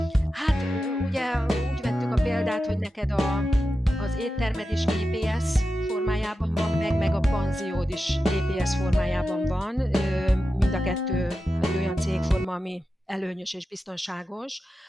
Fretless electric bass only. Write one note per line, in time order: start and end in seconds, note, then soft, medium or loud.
0.15 0.28 D#2 medium
0.48 0.76 F#2 medium
1.00 1.13 F#2 medium
1.34 1.75 C#2 medium
1.85 2.19 B2 medium
2.17 2.45 F#2 medium
2.69 2.82 F#2 medium
3.03 3.44 C#2 medium
3.53 3.87 B1 medium
3.87 4.14 A1 medium
4.38 4.51 A1 medium
4.72 5.12 E2 medium
5.22 5.56 D#2 medium
5.56 5.83 A1 medium
6.07 6.20 A1 medium
6.40 6.81 E2 medium
6.90 7.26 D#2 medium
7.24 7.52 F#1 medium
7.75 7.88 F#1 medium
8.09 8.50 C#2 medium
8.60 8.95 B1 medium
8.93 9.21 F#1 medium
9.44 9.58 F#1 medium
9.77 10.18 C#2 medium
10.28 10.62 B1 medium
10.62 10.89 A1 medium
11.12 11.26 A1 medium
11.46 11.87 E2 medium
11.97 12.33 D#2 medium
12.31 12.45 A1 medium